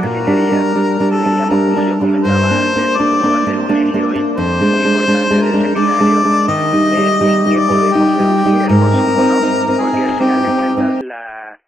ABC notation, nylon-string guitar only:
X:1
M:3/4
L:1/8
Q:1/4=82
K:Gm
V:1 name="Nylon-string guitar"
(3B,, [G,D] [G,D] (3[G,D] [G,D] [G,D] (3[G,D] [G,D] [G,D] | (3G,, [B,D] [B,D] (3[B,D] [B,D] [B,D] (3[B,D] [B,D] [B,D] | [K:Eb] (3F,, [A,D] [A,D] (3[A,D] [A,D] [A,D] (3[A,D] [A,D] [A,D] | (3E, [G,E] [G,E] (3[G,E] [G,E] [G,E] (3[G,E] [G,E] [G,E] |
(3A,, [CE] [CE] (3[CE] [CE] [CE] (3[CE] [CE] [CE] |]